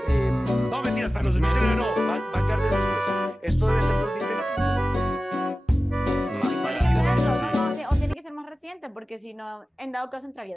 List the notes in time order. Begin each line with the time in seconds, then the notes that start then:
0.04 A4 C#5
0.08 B1, kick, ride
0.43 F#4 B4, snare, ride
0.47 A3 B3 D4 F#4
0.84 A1 A3 B3 D4 F#4, snare, ride
1.06 B1
1.20 B1
1.42 G4 B4
1.60 A3 B3 D4 F#4 A4
1.80 A4 C#5
1.96 A3 B3 D4 F#4 A4 B4 D5
2.14 G4 B4
2.31 G4 B4
2.35 G1
2.57 A4 C#5
2.71 G3 B3 D4 F#4 G4 B4 D5
3.07 G3 B3 D4 F#4 G4
3.48 E1
3.68 G4 B4
3.81 G3 B3 D4 E4 G4
4.03 A4 C#5
4.20 G3 B3 D4 E4 G4 B4 D5
4.38 C#5 E5
4.57 F#1 C#5 F#5
4.76 G4 B4
4.94 F#3 B3 C#4 E4 F#4 C#5
5.31 F#3 B3 C#4 E4 F#4
5.69 F#1, kick, ride
5.91 B4 D5
6.06 F#3 B3 C#4 E4 F#4, snare, ride
6.26 C#5 E5
6.43 F#3 B3 C#4 E4 F#4 C#5, snare, ride
6.48 F#5
6.64 E5 G5
6.81 B1 F#5 A5, kick, ride
7.04 B4 D5
7.16 F#3 A3 B3 D4 F#4 D5, snare, ride
7.22 F#5
7.52 F#3 A3 B3 D4 F#4, snare, ride
7.74 ride
7.91 F#1, kick, ride